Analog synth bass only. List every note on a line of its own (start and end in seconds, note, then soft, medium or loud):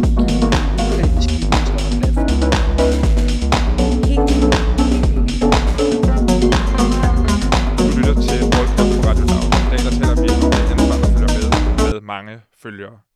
0.28 0.61 G#1 loud
0.67 1.05 G#1 loud
1.03 1.36 D#2 medium
1.42 1.60 G#1 medium
1.67 1.99 G#1 medium
2.28 2.61 C#2 loud
2.67 3.05 C#2 loud
3.03 3.36 G#1 medium
3.42 3.60 C#2 medium
3.67 3.99 B1 medium
4.28 4.61 B1 loud
4.67 5.05 B1 loud
5.03 5.36 F#1 medium
5.42 5.68 F#1 medium
5.67 5.75 B1 medium
6.28 6.61 G#1 medium
6.67 7.05 G#1 loud
7.03 7.36 D#2 medium
7.42 7.60 G#1 medium
7.67 7.99 G#1 medium
8.28 8.61 G#1 loud
8.67 9.05 G#1 loud
9.03 9.36 D#2 loud
9.42 9.60 G#1 medium
9.67 9.99 G#1 medium
10.28 10.61 C#2 loud
10.67 11.05 C#2 loud
11.03 11.36 G#1 medium
11.42 11.60 C#2 medium
11.67 11.92 B1 medium